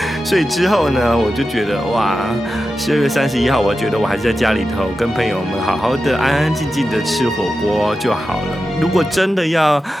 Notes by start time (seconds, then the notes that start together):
Already playing: D#2 D#4 G#4 A#4 G#5
0.15 F#4 D#5
0.35 D#4 F#4 A#4
0.57 F#4 D#5
0.78 D#2 D#4 A#4
1.00 F#4 D#5
1.19 D#4 A#4 F#5
1.44 F#4 D#5
1.62 D2 F4 A#4 F5
1.84 G#4 D5
2.05 F4 A#4 D#5
2.28 G#4 D5
2.48 D2 F4 A#4 D5
2.69 G#4 D5
2.90 F4 A#4 F5
3.11 G#4 D5
3.32 D2 F4 G#4 A#4
3.53 G#4 D5
3.73 F4 A#4
3.94 G#4 D5
4.16 D2 F4 A#4
4.38 G#4 D5
4.58 F4 A#4
4.79 G#4 D5
5.00 D#2 D#4 F#4 A#4 F#5
5.21 F#4 D#5
5.41 D#4 A#4 G#5
5.61 F#4 D#5
5.81 D#2 D#4 F#4 A#4 A#5
6.03 F#4 D#5
6.22 D#4 A#4 B5
6.43 F#4 D#5
6.64 D#2 D#4 A#4 A#5
6.84 F#4 D#5
7.04 D#4 G#4 A#4
7.25 F#4 D#5
7.44 D#2 D#4 F#4 A#4
7.65 F#4 D#5
7.86 D#4 A#4 G#5
8.08 F#4 D#5
8.24 F#1 F#2 A#4 F#5
8.28 F#4 A#4
8.48 D#4 F#4
8.66 F#4 A#4 F5
8.88 D#4 F#4
9.08 F#1 F#2 F#4 A#4 B4 D#5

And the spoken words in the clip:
所以之后呢，我就觉得哇，十二月三十一号，我觉得我还是在家里头跟朋友们好好的、安安静静的吃火锅就好了。如果真的要